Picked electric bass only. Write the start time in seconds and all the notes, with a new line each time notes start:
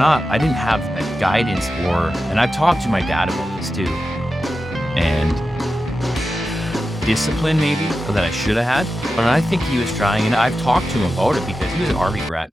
0.14 D2
0.42 D2
0.71 F#2
1.00 D2
1.29 D2
1.57 C2
1.87 C2
2.14 C2
2.44 C2
2.72 C2
3.01 C2
3.30 G2
3.59 E2
3.86 F1
4.16 F1
4.44 F1
4.73 D2
5.01 E1
5.30 G#1
5.60 E1
5.88 B1
6.16 A1
6.45 A1
6.74 A1
7.03 D2
7.32 A1
7.60 G2
7.89 A1
8.17 C2
8.46 muted picked electric bass stroke
8.75 A1
9.04 D2
9.33 A1
9.61 E2
9.90 A1
10.19 A1
10.47 A1
10.76 F1
11.04 F1
11.33 F1
11.62 A1
11.90 F1
12.20 D2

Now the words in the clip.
up, I didn't have that guidance or, and I've talked to my dad about this too, and discipline maybe that I should have had. And I think he was trying, and I've talked to him about it because he was an army brat